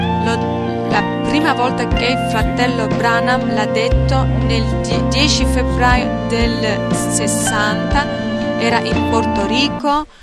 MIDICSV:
0, 0, Header, 1, 8, 480
1, 0, Start_track
1, 0, Key_signature, -2, "major"
1, 0, Tempo, 1001669
1, 917, Time_signature, 4, 2, 24, 8
1, 4692, End_track
2, 0, Start_track
2, 0, Title_t, "Pedal steel guitar"
2, 0, Program_c, 0, 26
2, 0, Note_on_c, 0, 81, 98
2, 317, Note_off_c, 0, 81, 0
2, 317, Note_on_c, 0, 79, 98
2, 458, Note_off_c, 0, 79, 0
2, 460, Note_on_c, 0, 82, 101
2, 943, Note_off_c, 0, 82, 0
2, 943, Note_on_c, 0, 77, 87
2, 2351, Note_off_c, 0, 77, 0
2, 3579, Note_on_c, 0, 79, 85
2, 4293, Note_off_c, 0, 79, 0
2, 4295, Note_on_c, 0, 81, 88
2, 4692, Note_off_c, 0, 81, 0
2, 4692, End_track
3, 0, Start_track
3, 0, Title_t, "Harmonium"
3, 0, Program_c, 1, 20
3, 0, Note_on_c, 1, 65, 59
3, 0, Note_on_c, 1, 74, 50
3, 0, Note_on_c, 1, 79, 80
3, 903, Note_off_c, 1, 74, 0
3, 910, Note_off_c, 1, 79, 0
3, 910, Note_on_c, 1, 82, 64
3, 916, Note_on_c, 1, 72, 57
3, 2814, Note_off_c, 1, 82, 0
3, 2817, Note_off_c, 1, 72, 0
3, 2836, Note_on_c, 1, 74, 57
3, 2839, Note_on_c, 1, 81, 69
3, 4692, Note_off_c, 1, 65, 0
3, 4692, Note_off_c, 1, 74, 0
3, 4692, Note_off_c, 1, 81, 0
3, 4692, End_track
4, 0, Start_track
4, 0, Title_t, "Violin"
4, 0, Program_c, 2, 40
4, 0, Note_on_c, 2, 70, 92
4, 917, Note_on_c, 2, 72, 108
4, 924, Note_off_c, 2, 70, 0
4, 2801, Note_on_c, 2, 75, 80
4, 2808, Note_off_c, 2, 72, 0
4, 2830, Note_on_c, 2, 74, 123
4, 2837, Note_off_c, 2, 75, 0
4, 4692, Note_off_c, 2, 74, 0
4, 4692, End_track
5, 0, Start_track
5, 0, Title_t, "Nylon-string guitar"
5, 0, Program_c, 3, 24
5, 0, Note_on_c, 3, 46, 70
5, 0, Note_on_c, 3, 53, 58
5, 0, Note_on_c, 3, 62, 51
5, 0, Note_on_c, 3, 65, 64
5, 198, Note_off_c, 3, 62, 0
5, 203, Note_on_c, 3, 62, 56
5, 322, Note_off_c, 3, 65, 0
5, 324, Note_on_c, 3, 65, 67
5, 435, Note_off_c, 3, 62, 0
5, 441, Note_on_c, 3, 62, 61
5, 676, Note_off_c, 3, 62, 0
5, 682, Note_on_c, 3, 62, 56
5, 806, Note_off_c, 3, 53, 0
5, 808, Note_on_c, 3, 53, 61
5, 891, Note_off_c, 3, 62, 0
5, 914, Note_off_c, 3, 46, 0
5, 916, Note_on_c, 3, 48, 75
5, 921, Note_on_c, 3, 58, 55
5, 922, Note_off_c, 3, 53, 0
5, 924, Note_on_c, 3, 53, 57
5, 927, Note_on_c, 3, 60, 56
5, 931, Note_off_c, 3, 65, 0
5, 933, Note_on_c, 3, 65, 68
5, 1045, Note_off_c, 3, 58, 0
5, 1047, Note_on_c, 3, 58, 53
5, 1163, Note_off_c, 3, 60, 0
5, 1172, Note_on_c, 3, 60, 54
5, 1288, Note_off_c, 3, 65, 0
5, 1290, Note_on_c, 3, 65, 65
5, 1403, Note_off_c, 3, 60, 0
5, 1409, Note_on_c, 3, 60, 56
5, 1532, Note_off_c, 3, 58, 0
5, 1534, Note_on_c, 3, 58, 55
5, 1643, Note_off_c, 3, 60, 0
5, 1651, Note_on_c, 3, 60, 59
5, 1764, Note_off_c, 3, 53, 0
5, 1766, Note_on_c, 3, 53, 59
5, 1877, Note_off_c, 3, 48, 0
5, 1893, Note_on_c, 3, 48, 72
5, 2018, Note_off_c, 3, 58, 0
5, 2020, Note_on_c, 3, 58, 55
5, 2125, Note_off_c, 3, 60, 0
5, 2143, Note_on_c, 3, 60, 61
5, 2261, Note_off_c, 3, 65, 0
5, 2263, Note_on_c, 3, 65, 68
5, 2370, Note_off_c, 3, 60, 0
5, 2378, Note_on_c, 3, 60, 63
5, 2494, Note_off_c, 3, 58, 0
5, 2496, Note_on_c, 3, 58, 58
5, 2607, Note_off_c, 3, 60, 0
5, 2621, Note_on_c, 3, 60, 54
5, 2725, Note_off_c, 3, 48, 0
5, 2727, Note_off_c, 3, 53, 0
5, 2728, Note_on_c, 3, 53, 58
5, 2847, Note_on_c, 3, 46, 70
5, 2848, Note_off_c, 3, 53, 0
5, 2849, Note_off_c, 3, 60, 0
5, 2850, Note_off_c, 3, 58, 0
5, 2850, Note_on_c, 3, 53, 63
5, 2852, Note_on_c, 3, 57, 64
5, 2857, Note_on_c, 3, 62, 59
5, 2862, Note_off_c, 3, 65, 0
5, 2864, Note_on_c, 3, 69, 66
5, 2964, Note_off_c, 3, 57, 0
5, 2971, Note_on_c, 3, 57, 54
5, 3087, Note_off_c, 3, 62, 0
5, 3094, Note_on_c, 3, 62, 62
5, 3199, Note_off_c, 3, 69, 0
5, 3205, Note_on_c, 3, 69, 60
5, 3324, Note_off_c, 3, 62, 0
5, 3337, Note_on_c, 3, 62, 56
5, 3442, Note_off_c, 3, 57, 0
5, 3455, Note_on_c, 3, 57, 62
5, 3565, Note_off_c, 3, 62, 0
5, 3575, Note_on_c, 3, 62, 59
5, 3691, Note_off_c, 3, 53, 0
5, 3693, Note_on_c, 3, 53, 57
5, 3803, Note_off_c, 3, 46, 0
5, 3805, Note_on_c, 3, 46, 73
5, 3917, Note_off_c, 3, 57, 0
5, 3922, Note_on_c, 3, 57, 53
5, 4033, Note_off_c, 3, 62, 0
5, 4039, Note_on_c, 3, 62, 62
5, 4158, Note_off_c, 3, 69, 0
5, 4168, Note_on_c, 3, 69, 73
5, 4277, Note_off_c, 3, 62, 0
5, 4291, Note_on_c, 3, 62, 64
5, 4399, Note_off_c, 3, 57, 0
5, 4413, Note_on_c, 3, 57, 60
5, 4522, Note_off_c, 3, 62, 0
5, 4527, Note_on_c, 3, 62, 53
5, 4644, Note_off_c, 3, 53, 0
5, 4646, Note_on_c, 3, 53, 64
5, 4692, Note_off_c, 3, 46, 0
5, 4692, Note_off_c, 3, 53, 0
5, 4692, Note_off_c, 3, 57, 0
5, 4692, Note_off_c, 3, 62, 0
5, 4692, Note_off_c, 3, 69, 0
5, 4692, End_track
6, 0, Start_track
6, 0, Title_t, "Steel-string acoustic guitar"
6, 0, Program_c, 4, 25
6, 0, Note_on_c, 4, 53, 57
6, 0, Note_on_c, 4, 62, 59
6, 437, Note_off_c, 4, 53, 0
6, 438, Note_off_c, 4, 62, 0
6, 439, Note_on_c, 4, 53, 60
6, 445, Note_on_c, 4, 62, 67
6, 671, Note_off_c, 4, 62, 0
6, 676, Note_on_c, 4, 62, 68
6, 914, Note_off_c, 4, 53, 0
6, 916, Note_on_c, 4, 53, 87
6, 965, Note_off_c, 4, 62, 0
6, 1397, Note_off_c, 4, 53, 0
6, 1399, Note_on_c, 4, 53, 59
6, 1403, Note_on_c, 4, 58, 56
6, 1406, Note_on_c, 4, 60, 55
6, 1636, Note_off_c, 4, 58, 0
6, 1638, Note_on_c, 4, 58, 53
6, 2357, Note_off_c, 4, 53, 0
6, 2359, Note_on_c, 4, 53, 60
6, 2360, Note_off_c, 4, 58, 0
6, 2360, Note_off_c, 4, 60, 0
6, 2362, Note_on_c, 4, 58, 58
6, 2366, Note_on_c, 4, 60, 66
6, 2594, Note_off_c, 4, 60, 0
6, 2600, Note_on_c, 4, 60, 68
6, 2836, Note_off_c, 4, 53, 0
6, 2838, Note_on_c, 4, 53, 84
6, 2886, Note_off_c, 4, 60, 0
6, 3314, Note_off_c, 4, 53, 0
6, 3316, Note_on_c, 4, 53, 57
6, 3318, Note_off_c, 4, 58, 0
6, 3320, Note_on_c, 4, 57, 55
6, 3324, Note_on_c, 4, 62, 64
6, 3553, Note_off_c, 4, 57, 0
6, 3559, Note_on_c, 4, 57, 58
6, 4273, Note_off_c, 4, 57, 0
6, 4275, Note_off_c, 4, 53, 0
6, 4277, Note_off_c, 4, 62, 0
6, 4277, Note_on_c, 4, 53, 57
6, 4280, Note_on_c, 4, 57, 46
6, 4283, Note_on_c, 4, 62, 63
6, 4509, Note_off_c, 4, 62, 0
6, 4515, Note_on_c, 4, 62, 68
6, 4692, Note_off_c, 4, 53, 0
6, 4692, Note_off_c, 4, 57, 0
6, 4692, Note_off_c, 4, 62, 0
6, 4692, End_track
7, 0, Start_track
7, 0, Title_t, "Upright bass"
7, 0, Program_c, 5, 32
7, 0, Note_on_c, 5, 41, 97
7, 361, Note_off_c, 5, 41, 0
7, 431, Note_on_c, 5, 41, 81
7, 672, Note_off_c, 5, 41, 0
7, 672, Note_on_c, 5, 34, 103
7, 917, Note_off_c, 5, 34, 0
7, 917, Note_on_c, 5, 36, 85
7, 1729, Note_off_c, 5, 36, 0
7, 1876, Note_on_c, 5, 36, 110
7, 2282, Note_off_c, 5, 36, 0
7, 2353, Note_on_c, 5, 36, 92
7, 2557, Note_off_c, 5, 36, 0
7, 2588, Note_on_c, 5, 36, 98
7, 2833, Note_off_c, 5, 36, 0
7, 2833, Note_on_c, 5, 34, 94
7, 3644, Note_off_c, 5, 34, 0
7, 3791, Note_on_c, 5, 41, 97
7, 4198, Note_off_c, 5, 41, 0
7, 4271, Note_on_c, 5, 41, 84
7, 4512, Note_off_c, 5, 41, 0
7, 4512, Note_on_c, 5, 34, 100
7, 4692, Note_off_c, 5, 34, 0
7, 4692, End_track
8, 0, Start_track
8, 0, Title_t, "Drums"
8, 197, Note_on_c, 9, 51, 47
8, 245, Note_off_c, 9, 51, 0
8, 433, Note_on_c, 9, 51, 62
8, 437, Note_on_c, 9, 38, 84
8, 481, Note_off_c, 9, 51, 0
8, 485, Note_off_c, 9, 38, 0
8, 674, Note_on_c, 9, 51, 50
8, 721, Note_off_c, 9, 51, 0
8, 916, Note_on_c, 9, 51, 64
8, 917, Note_on_c, 9, 36, 89
8, 964, Note_off_c, 9, 51, 0
8, 965, Note_off_c, 9, 36, 0
8, 1157, Note_on_c, 9, 51, 50
8, 1158, Note_on_c, 9, 36, 65
8, 1204, Note_off_c, 9, 51, 0
8, 1206, Note_off_c, 9, 36, 0
8, 1393, Note_on_c, 9, 51, 67
8, 1397, Note_on_c, 9, 38, 94
8, 1441, Note_off_c, 9, 51, 0
8, 1445, Note_off_c, 9, 38, 0
8, 1634, Note_on_c, 9, 51, 51
8, 1682, Note_off_c, 9, 51, 0
8, 1874, Note_on_c, 9, 51, 66
8, 1877, Note_on_c, 9, 36, 66
8, 1922, Note_off_c, 9, 51, 0
8, 1925, Note_off_c, 9, 36, 0
8, 2114, Note_on_c, 9, 51, 44
8, 2162, Note_off_c, 9, 51, 0
8, 2351, Note_on_c, 9, 51, 61
8, 2355, Note_on_c, 9, 38, 82
8, 2399, Note_off_c, 9, 51, 0
8, 2403, Note_off_c, 9, 38, 0
8, 2592, Note_on_c, 9, 51, 47
8, 2640, Note_off_c, 9, 51, 0
8, 2827, Note_on_c, 9, 51, 64
8, 2834, Note_on_c, 9, 36, 89
8, 2875, Note_off_c, 9, 51, 0
8, 2882, Note_off_c, 9, 36, 0
8, 3066, Note_on_c, 9, 51, 47
8, 3074, Note_on_c, 9, 36, 62
8, 3114, Note_off_c, 9, 51, 0
8, 3121, Note_off_c, 9, 36, 0
8, 3309, Note_on_c, 9, 51, 70
8, 3313, Note_on_c, 9, 38, 89
8, 3357, Note_off_c, 9, 51, 0
8, 3361, Note_off_c, 9, 38, 0
8, 3548, Note_on_c, 9, 51, 52
8, 3596, Note_off_c, 9, 51, 0
8, 3789, Note_on_c, 9, 51, 71
8, 3792, Note_on_c, 9, 36, 70
8, 3837, Note_off_c, 9, 51, 0
8, 3840, Note_off_c, 9, 36, 0
8, 4031, Note_on_c, 9, 51, 55
8, 4079, Note_off_c, 9, 51, 0
8, 4269, Note_on_c, 9, 51, 67
8, 4273, Note_on_c, 9, 38, 85
8, 4317, Note_off_c, 9, 51, 0
8, 4321, Note_off_c, 9, 38, 0
8, 4507, Note_on_c, 9, 51, 50
8, 4555, Note_off_c, 9, 51, 0
8, 4692, End_track
0, 0, End_of_file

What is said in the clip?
lo, la prima volta che fratello Branham l'ha detto nel 10 febbraio del 60 era in Porto Rico